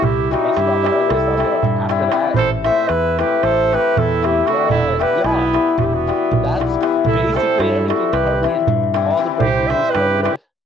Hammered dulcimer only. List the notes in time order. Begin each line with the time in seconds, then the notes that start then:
Already playing: E3 G3
0.31 E3 G3 C4 E4
0.84 E3 G3 C4 E4
1.37 E3 G3 C4 E4
1.89 E3 G3 C4 E4
2.12 E3 G3 C4 E4
2.64 E3 A3 C4 E4
3.18 E3 A3 C4 E4
3.72 E3 A3 C4 E4
4.22 E3 A3 C4 E4
4.47 E3 A3 C4 E4
4.99 E3 G3 B3 E4
5.53 E3 G3 B3 E4
6.07 E3 G3 B3 E4
6.57 E3 G3 B3 E4
6.80 E3 G3 B3 E4
7.34 E3 G3 C4 E4
7.88 E3 G3 C4 E4
8.43 E3 G3 C4 E4
8.94 E3 G3 C4 E4
9.17 E3 G3 C4 E4
9.71 E3 G3 C4 E4
10.24 E3 G3 C4 E4